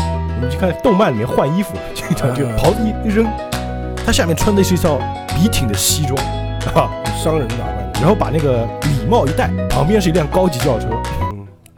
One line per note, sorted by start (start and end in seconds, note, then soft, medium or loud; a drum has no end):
0.00 0.13 E2 medium
0.00 0.69 E2 medium
0.00 0.14 B2 medium
0.00 0.14 E3 medium
0.00 0.13 G3 medium
0.00 0.27 E4 medium
0.00 0.13 E4 medium
0.00 0.12 G4 medium
0.00 0.13 B4 medium
0.00 0.42 E5 medium
0.00 0.88 A#5 medium
0.13 0.27 E3 soft
0.13 0.27 G3 soft
0.13 0.28 E4 soft
0.13 0.28 G4 medium
0.13 0.72 G4 medium
0.28 0.56 E3 medium
0.28 0.57 G3 soft
0.28 0.57 E4 medium
0.28 0.58 E4 medium
0.28 0.59 G4 medium
0.42 1.01 B4 medium
0.58 0.86 E3 soft
0.58 0.86 G3 medium
0.58 0.86 E4 medium
0.58 0.87 E4 medium
0.58 0.87 G4 medium
0.72 1.31 E5 medium
0.86 1.02 E2 medium
0.86 1.02 B2 medium
0.86 1.02 E3 medium
0.86 1.01 G3 medium
0.86 1.15 E4 medium
0.86 1.01 E4 medium
0.86 1.00 G4 medium
0.86 2.01 B5 medium
1.01 1.13 E3 soft
1.01 1.15 G3 soft
1.01 1.16 E4 soft
1.01 1.16 G4 medium
1.01 1.61 G4 medium
1.15 1.43 E3 medium
1.15 1.44 G3 medium
1.15 1.45 E4 medium
1.15 1.46 G4 medium
1.31 1.90 B4 medium
1.44 1.73 E3 medium
1.44 1.74 G3 medium
1.44 1.75 E4 medium
1.44 1.74 E4 medium
1.44 1.74 G4 medium
1.61 2.20 E5 medium
1.74 1.90 E2 medium
1.74 1.90 B2 medium
1.74 1.90 E3 medium
1.74 1.89 G3 medium
1.74 1.88 E4 medium
1.74 2.04 E4 medium
1.74 1.87 G4 medium
1.89 2.02 E3 soft
1.89 2.03 G3 soft
1.89 2.04 E4 medium
1.89 2.04 G4 medium
1.89 2.49 G4 medium
2.03 2.31 E3 medium
2.03 2.32 G3 medium
2.03 2.33 E4 medium
2.03 2.34 E4 medium
2.03 2.34 G4 medium
2.20 2.64 B4 medium
2.32 2.63 E3 medium
2.32 2.63 G3 soft
2.32 2.64 E4 medium
2.32 2.64 G4 medium
2.50 2.64 E5 medium
2.63 4.38 B1 medium
2.63 3.35 B1 medium
2.63 4.38 B2 medium
2.63 3.21 B3 medium
2.63 4.37 B3 medium
2.63 3.22 D#4 medium
2.63 2.93 D#4 medium
2.63 4.38 D#4 medium
2.63 3.23 F#4 medium
2.63 4.39 F#4 medium
2.63 3.25 C#5 medium
2.63 4.39 C#5 medium
2.63 3.20 F#5 medium
2.63 clap medium
2.63 tambourine medium
2.79 3.38 B4 medium
2.79 tambourine soft
2.94 3.23 D#4 medium
3.09 3.68 C#5 medium
3.23 3.52 B3 medium
3.23 3.52 D#4 medium
3.23 3.52 F#4 medium
3.23 3.51 C#5 medium
3.23 3.54 G#5 medium
3.38 3.97 D#5 medium
3.38 tambourine soft
3.52 4.12 B1 medium
3.52 4.12 B3 medium
3.52 4.12 D#4 medium
3.52 3.82 D#4 medium
3.52 4.10 F#4 medium
3.52 4.09 C#5 medium
3.52 4.44 F#5 medium
3.52 clap medium
3.52 tambourine medium
3.68 4.27 B4 medium
3.83 4.10 D#4 medium
3.97 4.41 C#5 medium
3.97 clap medium
4.10 4.35 F#2 medium
4.10 4.40 D#4 medium
4.10 4.40 D#4 soft
4.10 4.39 F#4 soft
4.10 4.40 C#5 soft
4.26 4.41 D#5 medium
4.39 6.14 F#1 medium
4.39 5.12 F#1 medium
4.39 6.14 F#2 medium
4.39 4.99 F#3 medium
4.39 6.14 A#3 medium
4.39 4.98 A#3 medium
4.39 4.99 C#4 medium
4.39 6.14 C#4 medium
4.39 5.00 F#4 medium
4.39 4.69 F#4 medium
4.39 6.15 F#4 medium
4.39 5.00 A#4 medium
4.39 6.16 C#5 medium
4.39 4.96 A#5 medium
4.39 clap medium
4.39 tambourine medium
4.56 5.15 A#4 medium
4.56 tambourine soft
4.71 5.00 F#4 medium
4.85 5.45 C#5 medium
4.85 clap medium
5.00 5.28 A#3 medium
5.00 5.28 C#4 medium
5.00 5.29 F#4 medium
5.00 5.27 F#4 medium
5.00 5.27 A#4 medium
5.00 5.28 G#5 medium
5.15 5.74 F#5 medium
5.15 tambourine soft
5.28 5.77 F#1 medium
5.28 5.89 F#3 medium
5.28 5.89 A#3 medium
5.28 5.87 C#4 medium
5.28 5.87 F#4 medium
5.28 5.58 F#4 medium
5.28 5.86 A#4 medium
5.28 5.92 F#5 medium
5.28 clap medium
5.28 tambourine medium
5.44 6.04 A#4 medium
5.59 5.87 F#4 medium
5.74 6.19 C#5 medium
5.74 clap medium
5.87 6.13 F#1 medium
5.87 6.17 C#4 soft
5.87 6.18 F#4 soft
5.87 6.18 F#4 medium
5.87 6.17 A#4 soft
6.04 6.18 F#5 medium
6.17 7.91 G#1 medium
6.17 6.89 G#1 medium
6.17 7.91 G#2 medium
6.17 6.76 G#3 medium
6.17 7.91 B3 medium
6.17 7.91 E4 soft
6.17 6.77 E4 medium
6.17 6.46 E4 medium
6.17 7.92 G#4 medium
6.17 6.79 G#4 medium
6.17 6.79 B4 medium
6.17 7.92 E5 medium
6.17 6.79 G#5 loud
6.17 clap medium
6.17 tambourine medium
6.32 6.92 G#4 medium
6.32 tambourine soft
6.47 6.76 E4 medium
6.61 7.22 B4 medium
6.61 clap medium
6.76 7.07 G#3 medium
6.76 7.05 E4 medium
6.76 7.07 E4 medium
6.76 7.07 G#4 medium
6.76 7.06 B4 medium
6.76 7.07 B5 loud
6.92 7.51 E5 medium
7.05 7.66 G#1 loud
7.05 7.35 E4 medium
7.05 7.66 E4 medium
7.05 7.65 G#4 medium
7.05 7.65 B4 medium
7.05 7.67 G#5 loud
7.05 clap medium
7.05 tambourine medium
7.09 7.67 G#3 medium
7.22 7.81 G#4 medium
7.36 7.64 E4 medium
7.50 7.95 B4 medium
7.50 clap medium
7.64 7.89 B1 medium
7.64 7.95 E4 medium
7.64 7.95 E4 soft
7.64 7.96 G#4 soft
7.64 7.95 B4 soft
7.64 7.96 F#5 medium
7.79 7.95 E5 medium
7.94 9.68 G#1 medium
7.94 8.65 G#1 medium
7.94 9.68 G#2 medium
7.94 8.52 G#3 medium
7.94 9.68 B3 medium
7.94 8.55 B3 medium
7.94 8.23 D#4 medium
7.94 9.68 D#4 medium
7.94 8.54 D#4 medium
7.94 9.69 G#4 medium
7.94 8.55 B4 medium
7.94 9.70 D#5 medium
7.94 8.80 G#5 medium
7.94 clap medium
7.94 tambourine medium
8.09 8.69 G#4 medium
8.24 8.52 D#4 medium
8.24 clap soft
8.38 8.98 B4 medium
8.38 clap medium
8.53 8.83 G#3 medium
8.53 8.82 B3 medium
8.53 8.82 D#4 medium
8.53 8.83 D#4 medium
8.53 8.81 B4 medium
8.68 9.28 D#5 medium
8.83 9.44 G#1 medium
8.83 9.43 G#3 medium
8.83 9.43 B3 medium
8.83 9.12 D#4 medium
8.83 9.43 D#4 medium
8.83 9.41 B4 medium
8.83 clap medium
8.83 tambourine medium
8.98 9.57 G#4 medium
8.98 clap soft
9.14 9.42 D#4 medium
9.14 tambourine soft
9.28 9.72 B4 medium
9.28 clap medium
9.42 9.66 F#2 medium
9.42 9.70 B3 soft
9.42 9.72 D#4 medium
9.42 9.71 D#4 soft
9.42 9.72 B4 medium
9.42 clap soft
9.58 9.72 D#5 medium
9.71 10.42 B1 medium
9.71 11.31 B1 medium
9.71 11.31 B2 medium
9.71 11.31 B3 medium
9.71 10.29 B3 medium
9.71 10.30 D#4 medium
9.71 11.31 D#4 medium
9.71 10.02 D#4 medium
9.71 10.32 F#4 medium
9.71 11.31 F#4 medium
9.71 10.32 C#5 medium
9.71 11.31 C#5 medium
9.71 10.33 F#5 medium
9.71 clap medium
9.71 tambourine medium
9.88 10.46 B4 medium
9.88 tambourine soft
10.03 10.31 D#4 medium
10.16 10.76 C#5 medium
10.16 clap medium
10.31 10.60 B3 medium
10.31 10.60 D#4 medium
10.31 10.61 D#4 medium
10.31 10.60 F#4 medium
10.31 10.59 C#5 medium
10.31 10.59 G#5 medium
10.46 11.06 D#5 medium
10.46 tambourine soft
10.60 11.20 B1 medium
10.60 11.20 B3 medium
10.60 11.20 D#4 medium
10.60 10.90 D#4 medium
10.60 11.19 F#4 medium
10.60 11.18 C#5 medium
10.60 10.88 F#5 medium
10.60 clap medium
10.60 tambourine medium
10.77 11.31 B4 medium
10.91 11.19 D#4 medium
10.91 11.21 A#5 medium
11.05 11.31 C#5 medium
11.05 clap medium
11.19 11.31 F#2 medium
11.19 11.31 D#4 medium
11.19 11.31 D#4 soft
11.19 11.31 F#4 soft
11.19 11.31 C#5 soft
11.19 11.31 B5 medium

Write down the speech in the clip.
我们去看动漫里面换衣服，这个 就袍子一一扔，他下面穿的是一套笔挺的西装啊，就商人打扮的。然后把那个礼帽一戴，旁边是一辆高级轿车，嗯